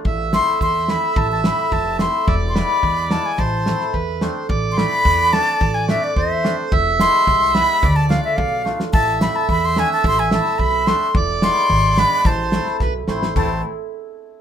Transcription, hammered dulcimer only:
X:1
M:2/4
L:1/16
Q:1/4=108
K:Am
V:1 name="Hammered dulcimer"
z2 [A,CE] z3 [A,CE] z | z2 [A,CE] z3 [A,CE] z | z2 [^G,B,E] z3 [G,B,E] z | z2 [A,CE] z3 [A,CD] z |
z2 [A,CE] z3 [A,CD] z | z2 [A,CD] z3 [A,CD] z | z2 [^G,B,E] z3 [G,B,E] z | z2 [A,DF] z3 [A,DF] z |
z2 [A,CE] z3 [A,CD] z | z2 [A,CE] z3 [A,CD] z | z2 [^G,B,E] z3 [G,B,D] z | z2 [A,CE] z3 [A,CE] z |
[A,CE]2 z6 |]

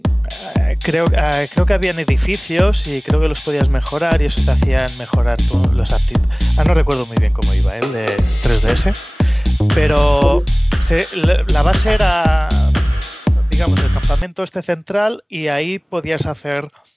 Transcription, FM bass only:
X:1
M:4/4
L:1/16
Q:"Swing 16ths" 1/4=118
K:F#mix
V:1 name="FM bass" clef=bass
z16 | z16 | F,,, z C,,3 F,,, z4 A,,, F,,2 z D,,, z | D,,, z A,,,3 D,,, z4 A,,,2 z4 |
G,,, z D,,,3 G,,, z4 B,,, G,,2 z G,,, z | G,,, z D,,,3 G,,, z4 G,,,2 z D,,, F,,, z | F,,, z C,,3 F,,, z4 A,,, F,,2 z D,,, z |]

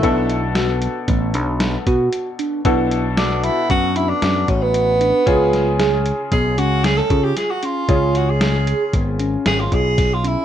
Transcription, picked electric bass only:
X:1
M:5/4
L:1/8
Q:1/4=114
K:Bdor
V:1 name="Picked electric bass" clef=bass
B,,,4 A,,, B,,,2 B,, z2 | B,,,4 F,,2 F,, A,,,3 | C,,4 B,,, C,,2 C, z2 | C,,4 G,,,2 G,,, B,,,3 |]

